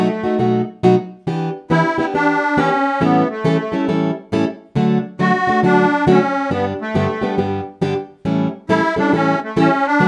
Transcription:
Already playing: A3
0.24 A3 D#4 F#4
0.39 B2 F#3 A3 D#4 F#4
0.83 B2 F#3 A3 D#4 F#4
1.27 E3 B3 D4 G4
1.70 E3 B3 D4 E4 G4
1.98 B3 D4 E4 G4
2.14 E3 B3 D4 G4
2.57 E3 B3 C#4 D4 G4
3.00 A2 E3 G3 B3 C#4 E4 A4
3.30 A3
3.44 A2 E3 G3 C#4 E4 A4
3.72 G3 C#4 E4 A4
3.88 A2 E3 G3 C#4 E4 A4
4.32 A2 E3 G3 C#4 E4 A4
4.75 D3 F#3 A3 D4 F#4
5.19 D3 F#3 A3 D4 F#4
5.47 A3 D4 F#4
5.63 D3 F#3 A3 D4 F#4
6.07 D3 F#3 A3 D4 F#4
6.11 C#4
6.50 G2 D3 G3 B3 D4 G4
6.81 A3
6.95 G2 D3 G3 B3 D4 G4
7.21 G3 B3 D4 G4
7.38 G2 D3 G3 B3 D4 G4
7.81 G2 D3 G3 B3 D4 G4
8.25 A2 E3 G3 C#4 E4 A4
8.69 A2 E3 G3 C#4 E4 A4
8.96 G3 C#4 D4 E4 A4
9.12 A2 E3 G3 C#4 E4 A4
9.43 A3
9.56 A2 E3 G3 C#4 E4 A4
9.86 D4
10.00 D3 F#3 A3 D4 F#4 B4

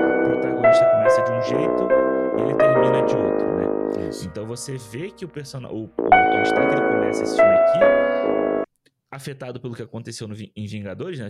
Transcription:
Already playing: C2 B2 E3 D4 F#5
0.64 E5
1.05 C5
1.33 B1
1.47 B1
1.90 C2 C5
2.32 A1
2.60 D#5
2.75 G#1 G3 A#3 C4
5.98 A#1
6.12 A1 F#5
6.55 G#3 B3 C#4
7.39 E5
7.81 G#3 B3 C#4 C#5
8.09 G#1
8.24 G#1

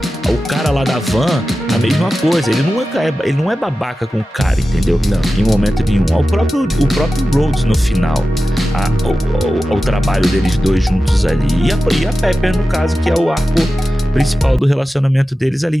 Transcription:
Already playing: D#2 D#3 F#3 A#3, riser
0.03 D#4, snare, open hi-hat
0.14 D#4, closed hi-hat
0.24 D#4, kick, snare, closed hi-hat
0.35 G#4
0.45 closed hi-hat, low woodblock
0.49 closed hi-hat
0.52 snare, closed hi-hat
0.66 kick, closed hi-hat
0.87 snare, closed hi-hat, low woodblock
1.08 D#5, kick, snare, closed hi-hat
1.18 D#4
1.28 C#5, snare, closed hi-hat
1.39 D#4
1.49 D#4, kick, snare, closed hi-hat
1.60 A#4
1.70 D#4, snare, open hi-hat
1.81 D#4, closed hi-hat
1.91 D#5, kick, snare, closed hi-hat
2.02 D#4
2.12 C#5, snare, closed hi-hat
2.15 closed hi-hat
2.19 D#4, closed hi-hat
2.33 D#4, kick, snare, closed hi-hat
2.43 A#4, low woodblock
2.53 D#4, snare, closed hi-hat
2.64 D#4
4.10 high tom
4.20 mid tom
4.31 mid tom
4.41 D#1 D#3 D#4 F#4 A#4, kick, closed hi-hat, crash, sub drop
4.62 closed hi-hat
4.83 closed hi-hat
5.03 D#1, open hi-hat
5.14 closed hi-hat
5.24 snare, closed hi-hat
5.45 closed hi-hat
5.49 closed hi-hat
5.52 closed hi-hat
5.66 closed hi-hat
5.77 low woodblock
5.87 D#1, closed hi-hat
6.08 D#2, closed hi-hat
6.29 closed hi-hat
6.39 low woodblock
6.49 closed hi-hat
6.70 D#1, open hi-hat
6.81 closed hi-hat
6.91 snare, closed hi-hat
7.12 closed hi-hat, low woodblock
7.15 closed hi-hat
7.19 closed hi-hat
7.28 D1
7.33 closed hi-hat
7.53 D#1, closed hi-hat, low woodblock
7.74 D#1, kick, closed hi-hat
7.95 closed hi-hat
8.16 closed hi-hat
8.37 D#1, open hi-hat
8.48 closed hi-hat
8.58 snare, closed hi-hat
8.79 closed hi-hat
8.82 closed hi-hat
8.85 closed hi-hat
8.99 closed hi-hat
9.10 low woodblock
9.20 D#1, closed hi-hat
9.41 D#2, closed hi-hat
9.62 closed hi-hat
9.73 low woodblock
9.83 F1, closed hi-hat
10.03 open hi-hat
10.14 closed hi-hat
10.24 A#1, snare, closed hi-hat
10.45 closed hi-hat, low woodblock
10.49 closed hi-hat
10.52 closed hi-hat
10.66 D#1, closed hi-hat
10.77 kick
10.87 closed hi-hat, low woodblock
10.98 C#2
11.08 D#1 A#4 D#5, kick, closed hi-hat
11.19 D#4
11.29 G#4, closed hi-hat
11.39 D#4
11.49 D#4, closed hi-hat
11.60 F4
11.70 D#1 D#4, open hi-hat
11.81 D#4, closed hi-hat
11.91 F#4, snare, closed hi-hat
12.02 D#4
12.12 D#4, closed hi-hat
12.15 closed hi-hat
12.19 A#4, closed hi-hat
12.33 D#4, closed hi-hat
12.43 D#4, low woodblock
12.53 D#1 G#4, closed hi-hat
12.64 D#4
12.74 D#2 D#4, closed hi-hat
12.85 A#4
12.95 D#4, closed hi-hat
13.06 A#4, low woodblock
13.16 D#4, closed hi-hat
13.27 A#4
13.37 D#1 D#4, open hi-hat
13.48 D#4, closed hi-hat
13.58 D#4, snare, closed hi-hat
13.69 G#4
13.79 closed hi-hat, low woodblock
13.82 closed hi-hat
13.85 closed hi-hat
13.95 D1
13.99 closed hi-hat
14.20 D#1, closed hi-hat, low woodblock
14.41 D#1 A#4, kick, closed hi-hat
14.52 D#4

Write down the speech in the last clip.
O cara lá da van, a uhum. mesma coisa. Ele não, é, ele não é babaca com o cara, entendeu? Não. Em momento nenhum. O próprio, o próprio Rhodes no final a, o, trabalho deles dois juntos ali. E a, e a Pepper, no caso, que é o arco principal do relacionamento deles ali.